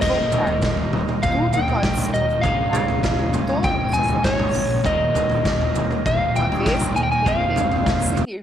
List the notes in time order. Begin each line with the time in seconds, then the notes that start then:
0.00 D#1 D#2 A#2 D#3 G3 A#3 D#4 G4 A#4 D#5, kick, floor tom, crash, maracas
0.32 floor tom, mid tom, maracas
0.47 floor tom, maracas
0.62 kick, snare, floor tom, maracas
0.77 floor tom
0.93 floor tom, mid tom
1.08 mid tom, maracas
1.23 D#1 F5, kick, floor tom, maracas
1.53 G5, floor tom, maracas
1.68 floor tom, maracas
1.83 A#1, kick, snare, maracas
1.97 floor tom, mid tom
2.14 D#1 D#5, maracas
2.30 maracas
2.41 C#1 C#2 G#2 C#3 G#3 C#4 D#4 G#4 C#5 D#5 F5, kick, floor tom, maracas
2.73 floor tom, mid tom, maracas
2.88 floor tom, maracas
3.03 kick, snare, floor tom, maracas
3.19 floor tom
3.33 floor tom, mid tom, maracas
3.49 mid tom, maracas
3.63 C#1 G5, kick, floor tom, maracas
3.93 G#5, floor tom, maracas
4.08 floor tom, maracas
4.24 G#1 C#5, kick, snare, maracas
4.39 floor tom, mid tom
4.54 A#1, maracas
4.70 maracas
4.83 D#1 D#2 A#2 D#3 G3 A#3 D#4 G4 A#4 D#5, kick, floor tom, maracas
5.15 floor tom, mid tom, maracas
5.30 floor tom, maracas
5.45 kick, snare, floor tom, maracas
5.61 floor tom
5.75 floor tom, mid tom, maracas
5.91 mid tom, maracas
6.06 D#1 F5, kick, floor tom, maracas
6.36 G5, floor tom, maracas
6.52 floor tom
6.66 A#1, kick, snare, maracas
6.81 floor tom, mid tom
6.96 D#2 G#5, maracas
7.03 G5
7.12 G#5, maracas
7.24 F1 F2 C3 F3 G#3 C4 F4 G#4 C5 F5, kick, floor tom, maracas
7.56 floor tom, mid tom, maracas
7.72 floor tom, maracas
7.86 kick, snare, floor tom, maracas
8.02 floor tom
8.17 floor tom, mid tom, maracas